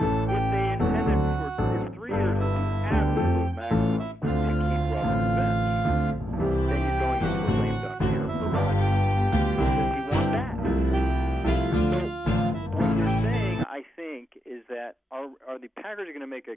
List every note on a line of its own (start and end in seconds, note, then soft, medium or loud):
0.00 0.76 A1 medium
0.00 0.76 A2 medium
0.00 0.75 E3 medium
0.00 0.76 A3 medium
0.00 0.76 C#4 medium
0.00 0.24 A4 medium
0.00 0.77 A4 medium
0.00 0.24 A5 medium
0.28 0.77 G4 medium
0.28 0.77 G5 medium
0.79 1.02 E1 medium
0.79 1.02 E2 medium
0.79 1.02 E3 medium
0.79 1.02 A3 medium
0.79 1.02 C#4 medium
0.79 1.82 F#4 medium
0.79 1.02 A4 medium
0.79 1.82 F#5 medium
1.06 1.28 D2 medium
1.06 1.28 D3 medium
1.06 1.28 F#3 medium
1.06 1.28 C4 medium
1.06 1.28 D4 medium
1.06 1.29 A4 medium
1.58 1.81 A1 medium
1.58 1.81 A2 medium
1.58 1.80 F#3 medium
1.58 1.81 C4 medium
1.58 1.81 D4 medium
1.58 1.81 A4 medium
2.09 2.87 G1 medium
2.09 2.87 G2 medium
2.09 2.86 G3 medium
2.09 2.86 B3 medium
2.09 2.87 D4 medium
2.13 2.88 A4 medium
2.39 2.88 E4 medium
2.39 2.89 E5 medium
2.90 3.13 D2 medium
2.90 3.14 D2 medium
2.90 3.13 D3 medium
2.90 3.13 G3 medium
2.90 3.13 B3 medium
2.90 3.13 D4 medium
2.90 3.47 G4 medium
2.90 3.13 A4 medium
2.90 3.51 G5 medium
3.16 3.39 F2 medium
3.16 3.40 F2 medium
3.16 3.39 F3 medium
3.16 3.39 A3 medium
3.16 3.40 C4 medium
3.16 3.39 A4 medium
3.52 3.58 G5 medium
3.60 3.96 F4 medium
3.60 3.96 F5 medium
3.70 3.93 A1 medium
3.70 3.94 A1 medium
3.70 3.93 A2 medium
3.70 3.93 E3 medium
3.70 3.93 A3 medium
3.70 3.93 C#4 medium
3.70 3.93 A4 medium
3.99 4.11 E4 medium
3.99 4.11 E5 medium
4.22 5.00 D2 medium
4.22 5.01 D2 medium
4.22 5.00 D3 medium
4.22 5.00 A3 medium
4.22 5.01 C4 medium
4.22 6.10 F4 medium
4.22 6.10 F5 medium
4.27 5.02 F4 medium
5.02 5.82 A1 medium
5.02 5.82 A2 medium
5.02 5.80 D3 medium
5.02 5.81 A3 soft
5.02 5.82 C4 medium
5.06 5.83 F4 medium
5.85 6.08 D2 medium
5.85 6.09 D2 medium
5.85 6.09 D3 medium
5.85 6.08 A3 medium
5.85 6.09 C4 medium
5.85 6.09 F4 medium
6.14 6.40 A#1 soft
6.20 6.27 A1 soft
6.27 6.33 A#1 soft
6.33 6.40 B1 medium
6.37 7.16 C2 medium
6.37 7.17 C2 medium
6.37 7.17 C3 medium
6.37 7.15 E3 medium
6.37 7.16 G3 medium
6.37 7.17 C4 medium
6.37 7.17 E4 medium
6.37 7.17 G4 medium
6.41 7.17 G4 medium
6.68 7.18 G4 medium
6.68 7.23 G5 medium
7.20 7.43 G1 medium
7.20 7.43 G2 medium
7.20 7.43 E3 medium
7.20 7.43 G3 medium
7.20 7.43 C4 medium
7.20 7.43 E4 medium
7.20 7.98 F#4 medium
7.20 7.43 G4 medium
7.20 7.98 F#5 medium
7.47 7.70 A1 medium
7.47 7.70 A2 medium
7.47 7.69 D3 medium
7.47 7.70 A3 medium
7.47 7.70 C4 medium
7.47 7.70 D4 medium
7.47 7.70 F#4 medium
8.00 8.23 A1 medium
8.00 8.23 A2 medium
8.00 8.23 D3 medium
8.00 8.23 A3 medium
8.00 8.23 C4 medium
8.00 8.23 D4 medium
8.00 8.23 F#4 medium
8.27 8.53 F1 medium
8.27 8.52 E4 medium
8.27 8.55 E5 medium
8.33 8.40 E2 soft
8.40 8.47 F2 medium
8.46 8.53 F#2 medium
8.51 9.29 G1 medium
8.51 9.29 G2 medium
8.51 9.28 D3 medium
8.51 9.29 G3 medium
8.51 9.29 B3 medium
8.51 9.29 F4 medium
8.51 9.29 G4 medium
8.51 8.67 D5 medium
8.56 8.67 D4 medium
8.56 9.30 F4 medium
8.81 10.35 G4 medium
8.81 10.35 G5 medium
9.32 9.55 D2 medium
9.32 9.55 D3 medium
9.32 9.55 G3 medium
9.32 9.55 B3 medium
9.32 9.55 F4 medium
9.32 9.55 G4 medium
9.58 9.81 C2 medium
9.58 9.81 C3 medium
9.58 9.81 D3 medium
9.58 9.81 G3 medium
9.58 9.81 C4 medium
9.58 9.81 D4 medium
9.58 9.81 E4 medium
10.11 10.34 G1 medium
10.11 10.34 G2 medium
10.11 10.34 D3 medium
10.11 10.34 G3 medium
10.11 10.34 C4 medium
10.11 10.34 D4 medium
10.11 10.34 E4 medium
10.11 10.35 E4 medium
10.38 10.64 A#1 medium
10.45 10.52 A1 soft
10.52 10.58 A#1 medium
10.58 10.65 B1 medium
10.63 11.41 C2 medium
10.63 11.41 C3 medium
10.63 11.41 F3 medium
10.63 11.41 A3 medium
10.63 11.41 E4 medium
10.67 11.42 E4 medium
10.93 11.42 G4 medium
10.93 11.47 G5 medium
11.44 11.67 C2 medium
11.44 11.67 C3 medium
11.44 11.67 F3 medium
11.44 11.67 A3 medium
11.44 11.68 A3 medium
11.44 11.67 E4 medium
11.44 11.68 E4 medium
11.44 11.68 F4 medium
11.44 12.49 F4 medium
11.44 12.49 F5 medium
11.72 11.94 D2 medium
11.72 11.94 D3 medium
11.72 11.94 F3 medium
11.72 11.94 A3 medium
11.72 11.95 A3 medium
11.72 11.95 D4 medium
11.72 11.94 F4 medium
11.72 11.95 F4 medium
12.25 12.48 A1 medium
12.25 12.48 A2 medium
12.25 12.48 D3 medium
12.25 12.48 F3 medium
12.25 12.48 A3 medium
12.25 12.48 D4 medium
12.25 12.48 F4 medium
12.52 12.79 G1 medium
12.52 12.66 E4 soft
12.52 12.66 E5 medium
12.59 12.66 F#1 soft
12.66 12.72 G1 medium
12.73 12.79 G#1 medium
12.77 13.56 A1 medium
12.77 13.56 A2 medium
12.77 13.55 C#3 medium
12.77 13.55 E3 medium
12.77 13.56 A3 medium
12.77 13.56 C#4 medium
12.77 13.56 E4 medium
12.77 13.57 E4 medium
12.77 12.92 F4 medium
12.77 12.92 F5 medium
13.06 13.18 G4 medium
13.06 13.18 G5 medium
13.33 13.64 A4 medium
13.33 13.64 A5 medium
13.58 13.64 E1 medium
13.58 13.64 E2 medium
13.58 13.64 C#3 medium
13.58 13.64 E3 medium
13.58 13.64 A3 medium
13.58 13.64 C#4 medium
13.58 13.64 E4 medium